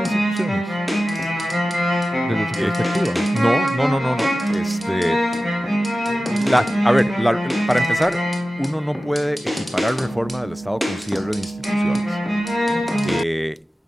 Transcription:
<<
  \new Staff \with { instrumentName = "Cello" } { \clef bass \time 4/4 \key f \minor \tempo 4 = 145 aes4 g8 f8 aes8 e4 f8 | f4 c8 e8 f4. aes8 | des'4 c'8 bes8 des'8 aes4 bes8 | bes4 f8 aes8 bes4 aes8 bes8 |
aes4 g8 f8 aes8 e4 f8 | r1 | r1 | aes4 f8 aes8 bes4 aes8 bes8 | }
  \new Staff \with { instrumentName = "808-style bass" } { \clef bass \time 4/4 \key f \minor f,,2~ f,,8. f,,4~ f,,16~ | f,,4. f,,4 e,,16 f,,16 f,,8 r8 | bes,,2~ bes,,8. bes,,4~ bes,,16~ | bes,,8. bes,,8. aes,,4 des16 aes,,16 bes,8. des,16 |
f,,2~ f,,8. f,,4~ f,,16~ | f,,4. f,,4 e,,16 f,,16 f,,8 r8 | des,2~ des,8. des,4~ des,16~ | des,8. des,8. c,4 f16 c,16 des8. f,16 | }
  \new DrumStaff \with { instrumentName = "Drums" } \drummode { \time 4/4 hh8. hh16 r4 \tuplet 3/2 { <hh sn>16 r16 r16 hh16 hh16 hh16 } r16 hh16 hh8 | hh8. hh16 r4 hh8 hh16 sn16 hh16 hh16 <hho sn>16 hh16 | hh8. hh16 r4 \tuplet 3/2 { <hh sn>16 r16 r16 hh16 hh16 hh16 } r16 hh16 hh8 | hh8. hh16 r4 hh8 hh8 hh16 hh32 hh32 <hh hho sn>32 hh32 hh16 |
hh8. hh16 r4 \tuplet 3/2 { <hh sn>16 r16 r16 hh16 hh16 hh16 } r16 hh16 hh8 | hh8. hh16 r4 hh8 hh16 sn16 hh16 hh16 <hho sn>16 hh16 | hh8. hh16 r4 \tuplet 3/2 { <hh sn>16 r16 r16 hh16 hh16 hh16 } r16 hh16 hh8 | hh8. hh16 r4 hh8 hh8 hh16 hh32 hh32 <hh hho sn>32 hh32 hh16 | }
>>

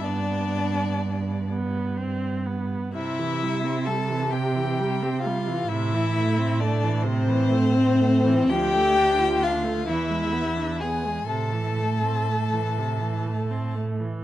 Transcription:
<<
  \new Staff \with { instrumentName = "Violin" } { \time 6/8 \key a \minor \tempo 4. = 42 d''4. r4. | e''4 a''8 g''4 f''8 | e''4 d''8 c''4. | g''4 f''8 e''4 gis''8 |
a''2~ a''8 r8 | }
  \new Staff \with { instrumentName = "Violin" } { \time 6/8 \key a \minor d'4. r4. | e'4 a'8 g'4 f'8 | e'4 d'8 c'4. | g'4 f'8 e'4 gis'8 |
a'2~ a'8 r8 | }
  \new Staff \with { instrumentName = "Viola" } { \clef bass \time 6/8 \key a \minor b4. b8 c'8 b8 | c16 e16 g16 c'16 g16 e16 c16 e16 g16 c'16 g16 e16 | c16 e16 a16 c'16 a16 e16 c16 e16 a16 c'16 a16 e16 | f16 a16 d'16 f'16 d'16 a16 e16 gis16 b16 d'16 b16 gis16 |
c16 e16 a16 c'16 a16 e16 c16 e16 a16 c'16 a16 e16 | }
  \new Staff \with { instrumentName = "Cello" } { \clef bass \time 6/8 \key a \minor g,2. | c2. | a,2. | d,4. e,4. |
a,2. | }
>>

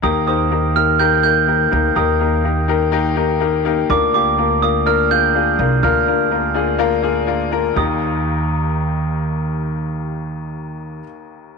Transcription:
<<
  \new Staff \with { instrumentName = "Glockenspiel" } { \time 4/4 \key ees \major \tempo 4 = 124 ees'''8 ees'''4 f'''8 g'''8 g'''4. | ees'''2.~ ees'''8 r8 | d'''8 d'''4 ees'''8 f'''8 g'''4. | f'''2.~ f'''8 r8 |
ees'''1~ | ees'''1 | }
  \new Staff \with { instrumentName = "Upright piano" } { \time 4/4 \key ees \major <bes ees' g' bes'>8 <bes ees' g' c''>8 <bes ees' g' bes'>8 <bes ees' g' bes'>8 <bes ees' g' bes'>8 <bes ees' g' bes'>8 <bes ees' g' bes'>8 <bes ees' g' bes'>8 | <bes ees' g' bes'>8 <bes ees' g' bes'>8 <bes ees' g' bes'>8 <bes ees' g' bes'>8 <bes ees' g' bes'>8 <bes ees' g' bes'>8 <bes ees' g' bes'>8 <bes ees' g' bes'>8 | <bes d' f' bes'>8 <bes d' f' g'>8 <bes d' f' bes'>8 <bes d' f' bes'>8 <bes d' f' bes'>8 <bes d' f' aes'>8 <bes d' f' aes'>8 <bes d' f' bes'>8 | <bes d' f' bes'>8 <bes d' f' bes'>8 <bes d' f' bes'>8 <bes d' f' aes'>8 <bes d' f' bes'>8 <bes d' f' aes'>8 <bes d' f' bes'>8 <bes d' f' bes'>8 |
<bes ees' g' bes'>1~ | <bes ees' g' bes'>1 | }
  \new Staff \with { instrumentName = "Upright piano" } { \clef bass \time 4/4 \key ees \major ees4. r2 r8 | ees4. r2 r8 | d4. r2 r8 | d4. r2 r8 |
ees,1~ | ees,1 | }
  \new Staff \with { instrumentName = "Upright bass" } { \clef bass \time 4/4 \key ees \major ees,2.~ ees,8 d,8 | ees,1 | d,2.~ d,8 c,8 | d,1 |
ees,1~ | ees,1 | }
>>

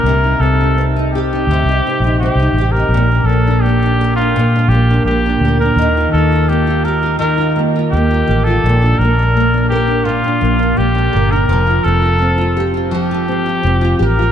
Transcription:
<<
  \new Staff \with { instrumentName = "Trumpet" } { \time 4/4 \key bes \major \tempo 4 = 84 bes'8 a'8 r8 g'4. g'8. bes'16~ | bes'8 a'8 g'8. f'8. g'8 g'8. bes'16~ | bes'8 a'8 g'8 bes'8 bes'8 r8 g'8. a'16~ | a'8 bes'4 g'8 f'4 g'8. bes'16~ |
bes'8 a'4 r8 g'4. bes'8 | }
  \new Staff \with { instrumentName = "Nylon-string guitar" } { \time 4/4 \key bes \major c16 ees'16 c'16 ees'16 c'16 ees'16 g'16 ees'16 c16 ees'16 c'16 ees'16 c'16 ees'16 g'16 ees'16 | bes,16 d'16 bes16 d'16 bes16 d'16 bes'16 d'16 bes,16 d'16 bes16 d'16 bes16 d'16 bes'16 d'16 | ees16 f'16 bes16 f'16 bes16 f'16 g'16 f'16 ees16 f'16 bes16 f'16 bes16 f'16 g'16 f'16 | bes,16 d'16 bes16 d'16 bes16 d'16 bes'16 d'16 bes,16 d'16 bes16 d'16 bes16 d'16 bes'16 d'16 |
f16 f'16 c'16 f'16 c'16 f'16 g'16 f'16 f16 f'16 c'16 f'16 c'16 f'16 g'16 f'16 | }
  \new Staff \with { instrumentName = "Fingered electric bass" } { \clef bass \time 4/4 \key bes \major c,8 c,4. d,16 c,16 r16 bes,,8 c,16 a,,8 | bes,,8 bes,,4.~ bes,,16 r16 bes,,8 bes,,8 d,8 | ees,8 ees,2 f,8 ees,8 a,,8 | bes,,8 bes,,4.~ bes,,16 r16 bes,,8 bes,,8 g,,8 |
f,,8 f,,2 g,,8 f,,8 a,,8 | }
>>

